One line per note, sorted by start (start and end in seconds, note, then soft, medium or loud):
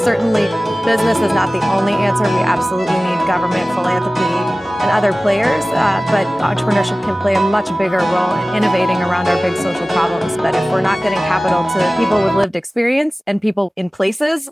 0.03 0.52 A1 loud
0.03 0.63 A2 loud
0.03 0.48 C#4 medium
0.03 0.21 C#5 loud
0.20 0.63 A4 medium
0.20 0.34 B4 medium
0.34 0.64 E3 medium
0.34 0.65 A3 loud
0.34 0.44 A3 medium
0.34 0.65 A3 medium
0.34 0.65 C#4 loud
0.34 0.44 E4 loud
0.34 0.65 E4 loud
0.34 0.50 A4 medium
0.34 0.44 C#5 loud
0.34 0.45 A5 loud
0.51 0.97 E4 medium
0.51 0.65 G#4 medium
0.65 0.93 G#1 medium
0.65 1.27 E2 medium
0.65 1.12 A3 medium
0.65 0.82 A4 loud
0.83 1.27 C#4 medium
0.83 0.97 G#4 medium
0.97 1.25 F#1 medium
0.97 1.14 E3 medium
0.97 1.08 A3 medium
0.97 1.14 A3 medium
0.97 1.15 C#4 medium
0.97 1.29 E4 medium
0.97 1.08 E4 loud
0.97 1.14 E4 medium
0.97 1.14 F#4 medium
0.97 1.08 C#5 medium
0.97 1.08 A5 loud
1.15 1.30 C#4 medium
1.15 1.29 E4 medium
1.15 1.29 F4 medium
1.15 1.30 A4 medium
1.29 1.78 E1 loud
1.29 1.90 E2 medium
1.29 1.60 E4 medium
1.29 1.46 G#5 medium
1.46 1.77 B3 medium
1.46 1.61 A5 medium
1.61 1.77 E3 medium
1.61 1.78 G#3 medium
1.61 1.71 B3 medium
1.61 1.78 B3 medium
1.61 1.71 E4 medium
1.61 1.91 E4 medium
1.61 1.76 E4 loud
1.61 1.71 B4 medium
1.61 1.71 G#5 loud
1.61 1.78 B5 loud
1.78 2.08 B3 medium
1.78 1.93 B3 soft
1.78 1.92 E4 medium
1.78 2.45 G#5 loud
1.92 2.42 B1 medium
1.92 2.53 B2 loud
1.92 2.23 E4 medium
2.10 2.53 B3 medium
2.24 2.55 E3 medium
2.24 2.55 G#3 medium
2.24 2.34 B3 medium
2.24 2.55 B3 medium
2.24 2.34 E4 medium
2.24 2.40 E4 medium
2.24 2.56 E4 medium
2.24 2.34 B4 loud
2.24 2.34 G#5 loud
2.42 2.56 E4 medium
2.56 3.05 E2 medium
2.56 3.17 E2 medium
2.56 3.05 B3 medium
2.78 2.87 E5 loud
2.87 3.18 E3 medium
2.87 3.19 G#3 medium
2.87 2.97 B3 medium
2.87 3.19 B3 medium
2.87 2.98 E4 medium
2.87 3.18 E4 medium
2.87 3.19 E4 loud
2.87 2.98 B4 medium
2.87 2.98 C#5 medium
2.87 2.98 G#5 medium
2.99 3.10 B4 medium
3.05 3.49 B3 medium
3.05 3.22 E5 medium
3.20 3.69 B1 medium
3.20 3.81 B2 medium
3.20 3.36 E4 medium
3.20 3.30 C#5 medium
3.31 3.41 B4 medium
3.37 3.51 E4 medium
3.42 3.72 B4 medium
3.51 3.68 E3 medium
3.51 3.69 G#3 medium
3.51 3.61 B3 medium
3.51 3.69 B3 medium
3.51 3.61 E4 medium
3.51 3.84 E4 medium
3.51 3.68 E4 medium
3.51 3.61 B4 loud
3.51 3.62 G#5 medium
3.69 3.83 B3 medium
3.69 3.84 B3 soft
3.69 3.83 E4 medium
3.84 4.33 B1 loud
3.84 4.45 B2 medium
3.84 4.30 B3 medium
4.02 4.45 D#4 medium
4.15 4.46 F#3 medium
4.15 4.25 B3 medium
4.15 4.46 B3 medium
4.15 4.47 D#4 medium
4.15 4.26 F#4 loud
4.15 4.46 F#4 medium
4.15 4.47 F#4 loud
4.15 4.26 D#5 loud
4.15 4.26 F#5 loud
4.15 4.26 B5 loud
4.27 4.38 C#5 loud
4.33 4.64 B3 medium
4.33 4.50 G#5 medium
4.47 4.75 C#2 medium
4.47 4.78 F#2 medium
4.47 4.93 F#4 medium
4.47 4.59 F#5 medium
4.59 4.71 C#5 medium
4.65 5.09 B3 medium
4.70 4.82 G#5 loud
4.79 5.07 B1 medium
4.79 5.10 G#2 medium
4.79 4.89 B3 medium
4.79 5.12 D#4 medium
4.79 4.89 F#4 medium
4.79 4.90 D#5 loud
4.79 4.92 F#5 medium
4.79 4.90 B5 loud
4.91 5.04 C#5 loud
4.97 5.11 F#4 medium
5.02 5.14 G#5 medium
5.11 5.60 A1 loud
5.11 5.72 A2 medium
5.11 5.57 C#4 medium
5.11 5.22 F#5 medium
5.24 5.35 C#5 medium
5.29 5.60 A3 medium
5.34 5.44 G#5 loud
5.43 5.60 E3 loud
5.43 5.53 A3 medium
5.43 5.60 A3 medium
5.43 5.60 C#4 medium
5.43 5.53 E4 medium
5.43 5.74 E4 medium
5.43 5.60 E4 loud
5.43 5.53 C#5 loud
5.43 6.37 E5 loud
5.43 5.54 A5 medium
5.61 5.92 A3 medium
5.61 5.76 C#4 soft
5.61 5.75 E4 medium
5.75 6.24 E1 medium
5.75 6.36 E2 medium
5.75 6.21 E4 medium
5.93 6.36 A3 medium
6.06 6.23 E3 medium
6.06 6.17 A3 medium
6.06 6.24 A3 medium
6.06 6.39 C#4 medium
6.06 6.24 C#4 medium
6.06 6.17 E4 medium
6.06 6.23 E4 loud
6.06 6.17 C#5 medium
6.06 6.17 A5 loud
6.24 6.39 C#4 soft
6.24 6.38 E4 medium
6.24 6.39 E4 medium
6.39 6.88 B1 loud
6.39 7.00 B2 medium
6.39 6.85 F#4 medium
6.57 7.00 D#4 medium
6.70 7.01 F#3 medium
6.70 6.80 B3 medium
6.70 7.01 B3 medium
6.70 7.02 D#4 medium
6.70 6.81 F#4 medium
6.70 7.02 F#4 loud
6.70 7.17 A4 medium
6.70 6.81 D#5 loud
6.70 6.81 B5 medium
6.89 7.19 F#4 medium
7.03 7.63 F#2 medium
7.03 7.52 F#2 medium
7.03 7.34 B3 medium
7.21 7.64 F#4 medium
7.35 7.51 F#3 medium
7.35 7.44 B3 medium
7.35 7.67 B3 medium
7.35 7.51 B3 medium
7.35 7.52 D#4 medium
7.35 7.45 F#4 loud
7.35 7.51 F#4 medium
7.35 7.45 D#5 loud
7.35 7.45 B5 medium
7.52 7.67 D#4 soft
7.52 7.66 F#4 medium
7.52 7.67 A4 medium
7.67 8.15 E2 medium
7.67 8.27 E2 medium
7.67 7.98 E4 medium
7.84 8.15 B3 medium
7.99 8.29 E3 medium
7.99 8.29 G#3 loud
7.99 8.08 B3 medium
7.99 8.30 B3 medium
7.99 8.30 E4 medium
7.99 8.09 E4 medium
7.99 8.30 E4 loud
7.99 8.09 B4 medium
7.99 8.11 F#5 loud
7.99 8.09 G#5 medium
8.10 8.22 C#5 medium
8.16 8.47 B3 medium
8.20 8.31 G#5 medium
8.30 8.79 B1 medium
8.30 8.91 B2 medium
8.30 8.61 E4 medium
8.30 8.43 F#5 medium
8.41 8.53 C#5 medium
8.48 8.91 B3 medium
8.48 8.62 G#5 medium
8.61 8.93 E2 medium
8.61 8.71 B3 medium
8.61 8.71 E4 medium
8.61 8.78 E4 medium
8.61 8.72 B4 loud
8.61 8.75 F#5 medium
8.61 8.72 G#5 loud
8.73 8.83 C#5 medium
8.80 8.94 E4 medium
8.80 8.95 G#5 medium
8.94 9.43 F#2 medium
8.94 9.55 F#2 medium
8.94 9.43 F#4 medium
8.94 9.05 F#5 medium
9.04 9.16 C#5 loud
9.14 9.27 G#5 medium
9.25 9.56 F#3 medium
9.25 9.35 A3 loud
9.25 9.56 A3 loud
9.25 9.56 C#4 loud
9.25 9.35 F#4 medium
9.25 9.57 F#4 loud
9.25 9.71 A4 medium
9.25 9.35 C#5 medium
9.25 10.18 C#5 loud
9.25 9.35 F#5 loud
9.43 9.74 F#4 medium
9.58 10.07 C#2 medium
9.58 10.18 C#3 medium
9.58 9.88 A3 medium
9.75 10.18 F#4 medium
9.89 10.20 F#3 medium
9.89 9.99 A3 medium
9.89 10.20 A3 medium
9.89 10.20 C#4 medium
9.89 9.99 F#4 medium
9.89 10.20 F#4 medium
9.89 9.99 C#5 loud
9.89 9.99 F#5 loud
10.07 10.21 A4 medium
10.21 10.70 B1 medium
10.21 10.82 B2 loud
10.21 10.67 A3 medium
10.39 10.82 D#4 medium
10.52 10.83 D#3 medium
10.52 10.83 A3 loud
10.52 10.63 B3 medium
10.52 10.84 B3 loud
10.52 10.83 F#4 medium
10.52 10.63 F#4 medium
10.52 10.84 F#4 loud
10.52 10.63 D#5 medium
10.52 10.63 A5 loud
10.70 11.00 A3 medium
10.84 11.12 C#2 medium
10.84 11.15 G#2 medium
10.84 11.30 F#4 medium
10.84 11.02 C#6 loud
11.02 11.45 A3 medium
11.02 11.16 B5 loud
11.15 11.43 D#2 medium
11.15 11.46 F#2 medium
11.15 11.26 B3 medium
11.15 11.48 D#4 medium
11.15 11.26 F#4 loud
11.15 11.26 D#5 loud
11.15 11.64 G#5 loud
11.15 11.26 A5 loud
11.33 11.47 F#4 medium
11.48 11.72 E2 loud
11.48 12.09 E2 loud
11.48 11.63 E4 medium
11.65 11.78 E4 medium
11.65 11.83 F#5 loud
11.79 12.07 E2 medium
11.79 12.10 E3 loud
11.79 12.10 G#3 medium
11.79 11.90 B3 medium
11.79 12.11 B3 medium
11.79 11.95 E4 medium
11.79 11.90 E4 loud
11.79 12.11 E4 loud
11.79 11.90 B4 loud
11.79 11.97 E5 medium
11.79 11.90 G#5 loud
11.96 12.26 E4 medium
11.96 12.11 C#5 loud
12.11 12.38 D#2 medium
12.11 12.44 B2 medium
12.11 12.42 B3 medium
12.11 12.28 E5 loud
12.28 12.44 E4 medium